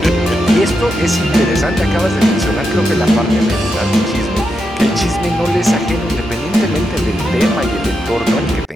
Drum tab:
CC |----------------|----------------|x---------------|----------------|
RD |x-x-x-x-x-x-x-x-|x-x-x-x-x-x-x---|--x-x-x-x-x-x-x-|x-x-x-x-x-x-x-x-|
SD |----o-------o---|----o-------o-oo|----o-------o---|----o-------o-o-|
BD |o-----o-------o-|o-----o---------|o-----o-o-----o-|------o-o-----o-|

CC |----------------|
RD |x-x-x-x-x-x-x-x-|
SD |----o-------o---|
BD |o-----o-o-----o-|